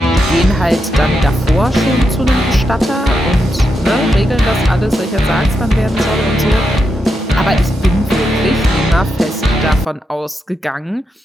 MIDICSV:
0, 0, Header, 1, 4, 480
1, 0, Start_track
1, 0, Key_signature, 2, "minor"
1, 0, Tempo, 530035
1, 149, Time_signature, 4, 2, 24, 8
1, 8917, End_track
2, 0, Start_track
2, 0, Title_t, "Distorted electric guitar"
2, 0, Program_c, 0, 30
2, 0, Note_on_c, 0, 52, 113
2, 137, Note_off_c, 0, 52, 0
2, 142, Note_on_c, 0, 35, 106
2, 373, Note_off_c, 0, 35, 0
2, 384, Note_on_c, 0, 35, 76
2, 576, Note_off_c, 0, 35, 0
2, 850, Note_on_c, 0, 38, 99
2, 1089, Note_off_c, 0, 38, 0
2, 1096, Note_on_c, 0, 35, 76
2, 1290, Note_off_c, 0, 35, 0
2, 1338, Note_on_c, 0, 35, 84
2, 1531, Note_off_c, 0, 35, 0
2, 1579, Note_on_c, 0, 45, 126
2, 1811, Note_off_c, 0, 45, 0
2, 1816, Note_on_c, 0, 35, 71
2, 2009, Note_off_c, 0, 35, 0
2, 2062, Note_on_c, 0, 35, 120
2, 2289, Note_off_c, 0, 35, 0
2, 2300, Note_on_c, 0, 35, 79
2, 2489, Note_off_c, 0, 35, 0
2, 2777, Note_on_c, 0, 38, 103
2, 3007, Note_off_c, 0, 38, 0
2, 3024, Note_on_c, 0, 35, 83
2, 3210, Note_off_c, 0, 35, 0
2, 3261, Note_on_c, 0, 35, 87
2, 3448, Note_off_c, 0, 35, 0
2, 3495, Note_on_c, 0, 45, 123
2, 3726, Note_off_c, 0, 45, 0
2, 3744, Note_on_c, 0, 35, 83
2, 3929, Note_off_c, 0, 35, 0
2, 3978, Note_on_c, 0, 35, 113
2, 4207, Note_off_c, 0, 35, 0
2, 4223, Note_on_c, 0, 35, 83
2, 4408, Note_off_c, 0, 35, 0
2, 4695, Note_on_c, 0, 38, 99
2, 4926, Note_off_c, 0, 38, 0
2, 4931, Note_on_c, 0, 35, 93
2, 5122, Note_off_c, 0, 35, 0
2, 5170, Note_on_c, 0, 35, 93
2, 5362, Note_off_c, 0, 35, 0
2, 5408, Note_on_c, 0, 38, 125
2, 5882, Note_off_c, 0, 38, 0
2, 5885, Note_on_c, 0, 35, 108
2, 6118, Note_off_c, 0, 35, 0
2, 6129, Note_on_c, 0, 35, 85
2, 6324, Note_off_c, 0, 35, 0
2, 6612, Note_on_c, 0, 38, 99
2, 6848, Note_off_c, 0, 38, 0
2, 6858, Note_on_c, 0, 35, 88
2, 7050, Note_off_c, 0, 35, 0
2, 7099, Note_on_c, 0, 35, 82
2, 7292, Note_off_c, 0, 35, 0
2, 7336, Note_on_c, 0, 38, 124
2, 7814, Note_off_c, 0, 38, 0
2, 7823, Note_on_c, 0, 35, 112
2, 8052, Note_off_c, 0, 35, 0
2, 8063, Note_on_c, 0, 35, 74
2, 8258, Note_off_c, 0, 35, 0
2, 8544, Note_on_c, 0, 38, 104
2, 8782, Note_off_c, 0, 38, 0
2, 8793, Note_on_c, 0, 35, 90
2, 8917, Note_off_c, 0, 35, 0
2, 8917, End_track
3, 0, Start_track
3, 0, Title_t, "Fingered electric bass"
3, 0, Program_c, 1, 33
3, 0, Note_on_c, 1, 40, 101
3, 113, Note_off_c, 1, 40, 0
3, 158, Note_on_c, 1, 23, 94
3, 376, Note_off_c, 1, 23, 0
3, 394, Note_on_c, 1, 23, 87
3, 613, Note_off_c, 1, 23, 0
3, 868, Note_on_c, 1, 26, 106
3, 1088, Note_off_c, 1, 26, 0
3, 1106, Note_on_c, 1, 23, 82
3, 1326, Note_off_c, 1, 23, 0
3, 1344, Note_on_c, 1, 23, 89
3, 1565, Note_off_c, 1, 23, 0
3, 1589, Note_on_c, 1, 33, 108
3, 1807, Note_off_c, 1, 33, 0
3, 1828, Note_on_c, 1, 23, 86
3, 2046, Note_off_c, 1, 23, 0
3, 2066, Note_on_c, 1, 23, 92
3, 2284, Note_off_c, 1, 23, 0
3, 2304, Note_on_c, 1, 23, 92
3, 2523, Note_off_c, 1, 23, 0
3, 2779, Note_on_c, 1, 26, 108
3, 2999, Note_off_c, 1, 26, 0
3, 3021, Note_on_c, 1, 23, 87
3, 3240, Note_off_c, 1, 23, 0
3, 3258, Note_on_c, 1, 23, 83
3, 3478, Note_off_c, 1, 23, 0
3, 3489, Note_on_c, 1, 33, 91
3, 3713, Note_off_c, 1, 33, 0
3, 3736, Note_on_c, 1, 23, 93
3, 3956, Note_off_c, 1, 23, 0
3, 3974, Note_on_c, 1, 23, 95
3, 4195, Note_off_c, 1, 23, 0
3, 4214, Note_on_c, 1, 23, 83
3, 4435, Note_off_c, 1, 23, 0
3, 4695, Note_on_c, 1, 26, 105
3, 4916, Note_off_c, 1, 26, 0
3, 4934, Note_on_c, 1, 23, 78
3, 5156, Note_off_c, 1, 23, 0
3, 5173, Note_on_c, 1, 23, 85
3, 5395, Note_off_c, 1, 23, 0
3, 5412, Note_on_c, 1, 26, 102
3, 5859, Note_off_c, 1, 26, 0
3, 5901, Note_on_c, 1, 23, 93
3, 6121, Note_off_c, 1, 23, 0
3, 6138, Note_on_c, 1, 23, 89
3, 6360, Note_off_c, 1, 23, 0
3, 6623, Note_on_c, 1, 26, 106
3, 6844, Note_off_c, 1, 26, 0
3, 6864, Note_on_c, 1, 23, 79
3, 7085, Note_off_c, 1, 23, 0
3, 7107, Note_on_c, 1, 23, 88
3, 7328, Note_off_c, 1, 23, 0
3, 7340, Note_on_c, 1, 26, 97
3, 7789, Note_off_c, 1, 26, 0
3, 7831, Note_on_c, 1, 23, 92
3, 8052, Note_off_c, 1, 23, 0
3, 8073, Note_on_c, 1, 23, 85
3, 8295, Note_off_c, 1, 23, 0
3, 8560, Note_on_c, 1, 26, 96
3, 8781, Note_off_c, 1, 26, 0
3, 8803, Note_on_c, 1, 23, 71
3, 8917, Note_off_c, 1, 23, 0
3, 8917, End_track
4, 0, Start_track
4, 0, Title_t, "Drums"
4, 39, Note_on_c, 9, 43, 86
4, 129, Note_off_c, 9, 43, 0
4, 156, Note_on_c, 9, 36, 105
4, 160, Note_on_c, 9, 49, 122
4, 247, Note_off_c, 9, 36, 0
4, 251, Note_off_c, 9, 49, 0
4, 396, Note_on_c, 9, 36, 91
4, 486, Note_off_c, 9, 36, 0
4, 637, Note_on_c, 9, 46, 65
4, 648, Note_on_c, 9, 38, 127
4, 728, Note_off_c, 9, 46, 0
4, 738, Note_off_c, 9, 38, 0
4, 873, Note_on_c, 9, 36, 107
4, 963, Note_off_c, 9, 36, 0
4, 1109, Note_on_c, 9, 36, 85
4, 1109, Note_on_c, 9, 46, 57
4, 1199, Note_off_c, 9, 36, 0
4, 1199, Note_off_c, 9, 46, 0
4, 1348, Note_on_c, 9, 36, 98
4, 1438, Note_off_c, 9, 36, 0
4, 1483, Note_on_c, 9, 38, 26
4, 1574, Note_off_c, 9, 38, 0
4, 1586, Note_on_c, 9, 46, 70
4, 1597, Note_on_c, 9, 38, 117
4, 1677, Note_off_c, 9, 46, 0
4, 1688, Note_off_c, 9, 38, 0
4, 1826, Note_on_c, 9, 36, 92
4, 1917, Note_off_c, 9, 36, 0
4, 2065, Note_on_c, 9, 36, 103
4, 2065, Note_on_c, 9, 46, 60
4, 2156, Note_off_c, 9, 36, 0
4, 2156, Note_off_c, 9, 46, 0
4, 2303, Note_on_c, 9, 36, 96
4, 2393, Note_off_c, 9, 36, 0
4, 2538, Note_on_c, 9, 46, 79
4, 2548, Note_on_c, 9, 38, 127
4, 2628, Note_off_c, 9, 46, 0
4, 2639, Note_off_c, 9, 38, 0
4, 2780, Note_on_c, 9, 36, 96
4, 2871, Note_off_c, 9, 36, 0
4, 3021, Note_on_c, 9, 36, 93
4, 3025, Note_on_c, 9, 46, 72
4, 3111, Note_off_c, 9, 36, 0
4, 3115, Note_off_c, 9, 46, 0
4, 3259, Note_on_c, 9, 36, 89
4, 3349, Note_off_c, 9, 36, 0
4, 3389, Note_on_c, 9, 38, 30
4, 3480, Note_off_c, 9, 38, 0
4, 3490, Note_on_c, 9, 46, 64
4, 3501, Note_on_c, 9, 38, 119
4, 3580, Note_off_c, 9, 46, 0
4, 3591, Note_off_c, 9, 38, 0
4, 3738, Note_on_c, 9, 36, 96
4, 3828, Note_off_c, 9, 36, 0
4, 3972, Note_on_c, 9, 46, 62
4, 3976, Note_on_c, 9, 36, 98
4, 4062, Note_off_c, 9, 46, 0
4, 4067, Note_off_c, 9, 36, 0
4, 4216, Note_on_c, 9, 36, 93
4, 4307, Note_off_c, 9, 36, 0
4, 4452, Note_on_c, 9, 46, 68
4, 4463, Note_on_c, 9, 38, 127
4, 4542, Note_off_c, 9, 46, 0
4, 4553, Note_off_c, 9, 38, 0
4, 4585, Note_on_c, 9, 38, 37
4, 4675, Note_off_c, 9, 38, 0
4, 4696, Note_on_c, 9, 36, 98
4, 4787, Note_off_c, 9, 36, 0
4, 4937, Note_on_c, 9, 36, 91
4, 4937, Note_on_c, 9, 46, 61
4, 5027, Note_off_c, 9, 36, 0
4, 5028, Note_off_c, 9, 46, 0
4, 5176, Note_on_c, 9, 36, 80
4, 5266, Note_off_c, 9, 36, 0
4, 5313, Note_on_c, 9, 38, 30
4, 5404, Note_off_c, 9, 38, 0
4, 5421, Note_on_c, 9, 46, 68
4, 5432, Note_on_c, 9, 38, 127
4, 5512, Note_off_c, 9, 46, 0
4, 5522, Note_off_c, 9, 38, 0
4, 5902, Note_on_c, 9, 36, 102
4, 5906, Note_on_c, 9, 46, 55
4, 5993, Note_off_c, 9, 36, 0
4, 5997, Note_off_c, 9, 46, 0
4, 6142, Note_on_c, 9, 36, 90
4, 6233, Note_off_c, 9, 36, 0
4, 6386, Note_on_c, 9, 46, 72
4, 6397, Note_on_c, 9, 38, 127
4, 6476, Note_off_c, 9, 46, 0
4, 6487, Note_off_c, 9, 38, 0
4, 6625, Note_on_c, 9, 36, 106
4, 6715, Note_off_c, 9, 36, 0
4, 6866, Note_on_c, 9, 36, 90
4, 6869, Note_on_c, 9, 46, 66
4, 6957, Note_off_c, 9, 36, 0
4, 6960, Note_off_c, 9, 46, 0
4, 7108, Note_on_c, 9, 36, 95
4, 7198, Note_off_c, 9, 36, 0
4, 7342, Note_on_c, 9, 46, 67
4, 7353, Note_on_c, 9, 38, 122
4, 7432, Note_off_c, 9, 46, 0
4, 7443, Note_off_c, 9, 38, 0
4, 7827, Note_on_c, 9, 49, 107
4, 7832, Note_on_c, 9, 36, 112
4, 7917, Note_off_c, 9, 49, 0
4, 7922, Note_off_c, 9, 36, 0
4, 8076, Note_on_c, 9, 36, 102
4, 8167, Note_off_c, 9, 36, 0
4, 8319, Note_on_c, 9, 46, 71
4, 8330, Note_on_c, 9, 38, 121
4, 8410, Note_off_c, 9, 46, 0
4, 8421, Note_off_c, 9, 38, 0
4, 8563, Note_on_c, 9, 36, 109
4, 8653, Note_off_c, 9, 36, 0
4, 8805, Note_on_c, 9, 36, 95
4, 8811, Note_on_c, 9, 46, 58
4, 8896, Note_off_c, 9, 36, 0
4, 8902, Note_off_c, 9, 46, 0
4, 8917, End_track
0, 0, End_of_file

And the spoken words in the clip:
Die gehen halt dann davor schon zu einem Bestatter und ne, regeln das alles, welcher Sargs dann werden soll und so. Aber ich bin wirklich immer fest davon ausgegangen,